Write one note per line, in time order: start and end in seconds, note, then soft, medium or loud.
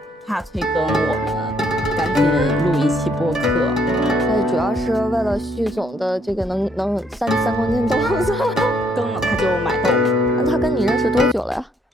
0.00 0.61 A4 medium
0.00 1.32 B4 medium
0.00 0.73 D5 medium
0.61 0.94 A4 medium
0.88 2.15 A2 soft
0.95 1.59 A4 medium
1.59 1.63 A4 medium
1.63 1.70 A4 medium
1.71 1.78 A4 medium
1.78 1.85 A4 soft
1.85 1.91 A4 medium
1.91 1.98 A4 soft
1.99 2.05 A4 medium
2.06 3.76 A4 soft
2.15 3.42 D3 soft
2.15 2.53 B4 medium
2.50 3.76 A3 soft
2.50 3.35 D5 medium
2.81 3.96 D4 soft
3.35 5.20 D5 medium
3.43 5.39 B2 soft
3.43 5.48 B4 medium
3.76 4.09 A4 medium
3.87 4.08 F#3 soft
3.87 7.22 A3 soft
3.94 7.04 B3 soft
3.94 6.77 D4 soft
4.02 6.63 E4 soft
4.02 6.49 F#4 soft
4.10 6.29 A4 medium
7.27 8.55 A2 soft
7.27 7.91 A4 medium
7.91 8.10 A4 medium
8.10 9.38 B4 medium
8.56 10.55 A2 soft
8.56 9.69 A4 medium
9.22 11.07 D5 medium
9.38 9.84 B4 medium
9.69 10.87 A4 medium
9.85 11.16 B2 soft
9.85 11.19 B4 medium
10.88 11.32 A4 medium
11.17 11.32 B2 medium
11.17 11.32 B4 medium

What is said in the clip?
他催更，我们赶紧录一期播客。对，主要是为了旭总的这个能能三三公斤豆子，更了他就买豆。那他跟你认识多久了呀？